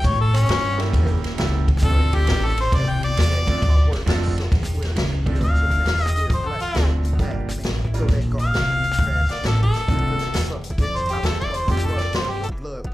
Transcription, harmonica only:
0.07 C#5
0.21 A4
0.36 C#4
1.85 A4
2.15 G4
2.45 A4
2.61 C5
2.75 D5
2.89 G5
3.04 D5
5.45 F5
6.04 D#5
6.34 C5
6.48 A4
6.62 F4
8.42 F5
9.32 D5
9.47 A4
9.63 A4
10.82 D5
10.96 C5
11.12 G4
11.25 A4
11.40 D5
11.56 C5
11.71 G4
11.86 A4
12.01 D5
12.16 C5
12.30 G4
12.46 A4

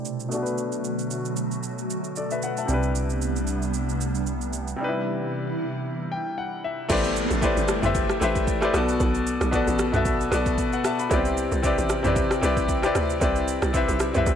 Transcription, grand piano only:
Already playing: A3 E4 G4 B4 C5 D5
0.29 B2 A3 D4
0.34 F#4 A4
0.43 B4
2.17 A4 D5
2.32 B4 E5
2.44 B4 F#5
2.58 E5 A5
2.66 C3 G3
2.70 D4 E4 B4
4.76 C3 G3
4.80 D4 D#4 B4
4.89 E4
6.12 G5
6.38 F#5
6.64 E5
6.89 A3 E4 G4 B4 C5 D5
7.41 A3 E4 G4 B4 C5
7.45 D5
7.82 A3 E4 G4 B4 C5 E5
8.20 A3 E4 G4 B4 C5
8.24 E5
8.61 A3 E4 G4 B4 C5 D5
8.72 B2 B3 F#4 A4 D5
9.51 B2 B3 F#4 A4 D5
9.92 B2 B3 F#4 A4 E5
10.31 B2 B3 F#4 A4 D5
10.73 B4 F#5
10.85 E5 A5
11.00 F#5 B5
11.10 C3 B3 E4 G4 B4 D5
11.17 C4
11.62 C3 C4 E4 G4 B4 D5
12.03 C3 C4 E4 G4 B4 D5
12.41 C3 C4 E4 G4 B4 D5
12.82 C3 C4 E4 G4 B4
12.86 D5
13.20 C3 C4 E4 B4 D5
13.73 C3 C4 E4 B4
13.77 E5
14.13 C3 C4 E4 B4
14.18 E5

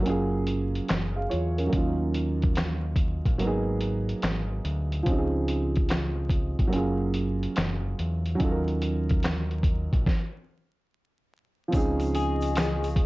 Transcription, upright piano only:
0.00 F#3 A#3
0.05 C#4 F4
0.09 G#4
1.16 G#4 F5
1.29 F4 C#5
1.58 C#4 A#4
1.67 F#3 A#3
1.72 C#4 D#4
1.76 F4
3.38 F#3 A#3
3.42 B3 D#4
3.47 G#4
5.03 F3 C4
5.08 C#4 D#4
5.12 G4
5.19 G#4
6.68 F#3 A#3
6.72 C#4 F4
6.77 G#4
8.35 F#3 C#4
8.40 D#4 F4
8.44 A4
8.51 A#4
11.68 F3 C4
11.73 C#4 D#4
11.77 G#4

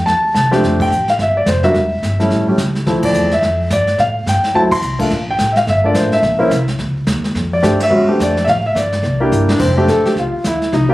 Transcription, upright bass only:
0.07 E2
0.35 C2
0.63 F1
0.90 A1
1.19 G1
1.46 F1
1.74 E1
2.02 G1
2.30 A1
2.58 C#2
2.87 D2
3.13 E2
3.42 F2
3.70 G2
3.98 A2
4.26 G2
4.43 muted upright bass stroke
4.54 D2
4.82 C2
5.10 A#1
5.39 A1
5.67 G1
5.94 A1
6.22 A#1
6.51 C2
6.79 C#2
7.07 D#2
7.35 F2
7.63 G2
7.90 E2
8.20 F2
8.47 A2
8.75 G2
9.03 C2
9.32 G1
9.60 F1
9.88 A#1
10.06 muted upright bass stroke
10.16 C2
10.33 muted upright bass stroke
10.44 D2
10.72 C2

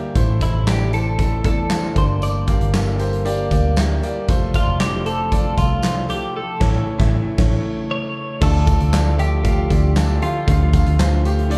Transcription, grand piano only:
Already playing: G2 A#3 G4 A4 D5 E5
0.15 A2 A3 E4 C5
0.41 A3 E4 C5
0.67 A3 E4 D5
0.93 A3 E4 C5
1.19 A3 E4 A4
1.45 A3 E4 D5
1.70 A3 E4 C5
1.96 G2 A#3 G4 D5
2.47 A#3 G4 F5
2.73 A#3 G4 A4
2.99 A#3 G4 C5
3.25 A#3 G4 D5
3.51 A#3 G4 D5
3.77 A#3 G4 E5
4.03 A#3 G4 D5
4.29 A3 F4 C5
4.55 A3 F4 D5
4.80 A3 F4 C5
5.05 A3 F4 C5
5.31 A3 F4 D5
5.57 A3 F4 D5
5.83 A3 F4 C5
6.09 A3 F4 G4
6.60 A3 E4 C#5
6.98 A3 E4 E5
7.38 A3 E4 C#5
8.41 D3 A3 F4 D5
8.66 A3 F4 D5
8.92 A3 F4 D5
9.17 A3 F4 E5
9.44 A3 F4 F5
9.70 A3 F4 D5
9.96 A3 F4 A4
10.22 A3 F4 G4
10.47 D3 A3 F4 F5
10.73 A3 F4 F5
10.99 A3 F4 C5
11.25 A3 F4 G4
11.50 A3 F4 D5

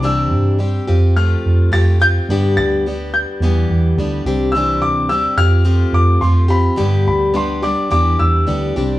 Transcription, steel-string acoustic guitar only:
0.02 C3 E3 G3 C4 D4 G4
0.59 G3 C4 D4 G4
0.87 C4 F4 G4
1.17 F3 A3 C4 F4 G4
1.72 A3 C4 F4 G4
2.00 C4 F4 G4
2.30 G2 D3 G3 B3 D4 G4
2.86 G3 B3 D4 G4
3.42 E3 G3 B3 D4 G4
3.98 G3 B3 D4 G4
4.26 G3 C4 D4 G4
4.55 C3 E3 G3 C4 D4 G4
5.10 G3 C4 D4 G4
5.38 C4 F4 G4
5.64 F3 A3 C4 F4 G4
6.22 A3 C4 F4 G4
6.48 C4 F4 G4
6.76 G2 D3 G3 B3 D4 G4
7.34 G3 B3 D4 G4
7.62 G3 B3 D4 G4
7.91 E3 G3 B3 D4 G4
8.47 G3 B3 D4 G4
8.76 G3 C4 D4 G4

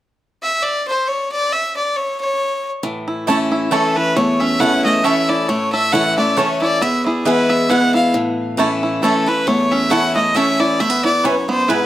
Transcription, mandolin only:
3.27 A3 E4 C#5 A5
3.71 A3 E4 C#5 A5
4.60 A3 E4 C#5 A5
5.04 A3 E4 C#5 A5
5.92 A3 E4 C#5 A5
6.37 A3 E4 C#5 A5
7.25 B3 E4 B4 G#5
7.69 B3 E4 B4 G#5
8.58 A3 E4 C#5 A5
9.02 A3 E4 C#5 A5
9.90 A3 E4 C#5 A5
10.35 A3 E4 C#5 A5
11.24 B3 E4 B4 G#5
11.68 B3 E4 B4 G#5

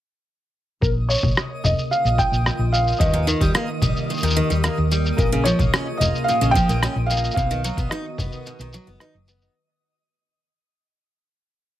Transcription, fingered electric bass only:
0.82 A#1
1.23 A#1
1.64 F1
2.05 A#1
2.32 A#1
2.59 A#1
3.00 D#2
3.41 D#2
3.82 A#1
4.23 D#2
4.50 D#2
4.78 D#2
5.18 A#1
5.59 A#1
6.00 F1
6.41 A#1
6.69 A#1
6.96 A#1
7.37 B1
7.77 B1
8.18 F#1
8.59 B1
8.87 F#1
9.14 F#1

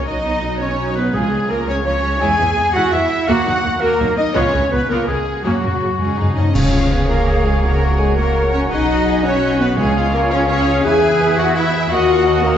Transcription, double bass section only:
0.08 B1
1.15 C#2
2.22 E2
2.40 E2
2.58 E2
2.75 E2
2.93 E2
3.29 D#2
3.46 D#2
3.65 D#2
3.82 D#2
4.00 D#2
4.35 C#2
4.54 C#2
4.72 C#2
4.90 C#2
5.09 C#2
5.45 F#2
5.63 F#2
5.82 F#2
6.00 F#2
6.19 F#2
6.54 C#2
8.70 B1
9.78 C#2
10.85 E2
11.92 D#2

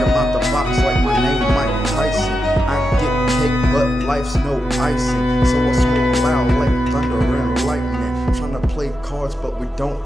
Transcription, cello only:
0.17 B2
0.42 B2
0.66 B2
0.91 B2
1.15 B2
1.41 G#2
2.16 F#2
2.97 B2
4.60 B2

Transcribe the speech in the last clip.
'em out the box like my name Mike Tyson. I get cake, but life's no icing. So I smoke loud like thunder and lightning. Tryna play cards, but we don't